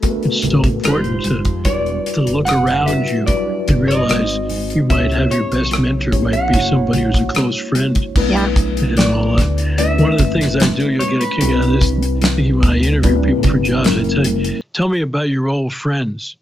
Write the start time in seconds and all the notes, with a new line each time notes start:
Already playing: A3 B3 D4 F#4 A4
0.02 A3 B3 D4 F#4 A#4, kick, closed hi-hat, muted conga
0.10 B4
0.23 closed hi-hat
0.42 A1, closed hi-hat, muted conga, low conga
0.64 kick, closed hi-hat
0.83 F1 G#3 D#4 F4 G4 C5, cross-stick, closed hi-hat, high conga
1.04 closed hi-hat
1.24 G1, closed hi-hat, high conga
1.45 F2, kick, closed hi-hat
1.65 E1 G3 D4 E4 F#4 B4 D5, kick, closed hi-hat, muted conga
1.86 closed hi-hat
2.06 closed hi-hat, muted conga
2.27 F#1, closed hi-hat
2.45 F#5, cross-stick, closed hi-hat, high conga
2.67 closed hi-hat
2.86 G3 D4 E4 F#4 B4 E5, closed hi-hat
3.07 closed hi-hat
3.26 F#3 D4 E4 F#4 B4 D5, kick, closed hi-hat, muted conga
3.34 G3
3.68 G1, kick, closed hi-hat, muted conga
3.88 D#5, cross-stick, closed hi-hat
4.09 G#1 G#3 C4 D#4 F#4 B4, cross-stick, closed hi-hat, high conga
4.17 C5
4.29 closed hi-hat
4.49 open hi-hat, high conga
4.70 closed hi-hat
4.90 C#2 B3 C#4 E4 G4 C#5 E5, kick, closed hi-hat, muted conga
5.11 closed hi-hat
5.31 C#5, closed hi-hat, muted conga
5.52 B1, closed hi-hat
5.71 cross-stick, closed hi-hat, high conga
6.11 B3 C#4 E4 G4 C#5, kick, closed hi-hat
6.33 F#5, closed hi-hat
6.53 F#1 A3 D4 E4 F#4 C#5, kick, closed hi-hat, muted conga
6.59 A#3
6.93 A#1, closed hi-hat, muted conga, low conga
7.14 kick, cross-stick, closed hi-hat
7.34 cross-stick, closed hi-hat, high conga
7.75 closed hi-hat, high conga
7.95 kick, closed hi-hat
8.16 B1 A3 B3 D4 E4 B4, kick, crash, muted conga
8.37 closed hi-hat
8.56 kick, closed hi-hat, muted conga
8.77 closed hi-hat
8.97 D5, snare, closed hi-hat, high conga
9.38 D2, kick, snare, closed hi-hat
9.58 closed hi-hat
9.78 A3 C#4 D4 E4 B4 E5, closed hi-hat, muted conga
9.98 closed hi-hat
10.18 F#1, kick, closed hi-hat, muted conga, low conga
10.41 snare, closed hi-hat
10.60 snare, closed hi-hat, high conga
10.80 closed hi-hat
10.99 C#5, closed hi-hat, high conga
11.20 B4, closed hi-hat
11.41 C2 G3 C4 D4 E4 A4, closed hi-hat, muted conga
11.49 B4
11.62 closed hi-hat
11.81 kick, closed hi-hat
12.03 closed hi-hat
12.22 snare, closed hi-hat, high conga
12.63 D2, kick, closed hi-hat
12.83 closed hi-hat
13.03 G3 C4 D4 E4 B4, kick, closed hi-hat, muted conga
13.43 G1, kick, closed hi-hat, muted conga, low conga
13.65 closed hi-hat
13.84 F#1 F#3 A#3 C#4 E4 A#4, snare, closed hi-hat, high conga
14.04 closed hi-hat
14.24 closed hi-hat, high conga
14.44 closed hi-hat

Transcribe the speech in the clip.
it's so important to to look around you and realize you might have your best mentor might be somebody who's a close friend. Yeah. And all. Uh, one of the things I do, you'll get a kick out of this. Thinking when I interview people for jobs, I tell you, tell me about your old friends.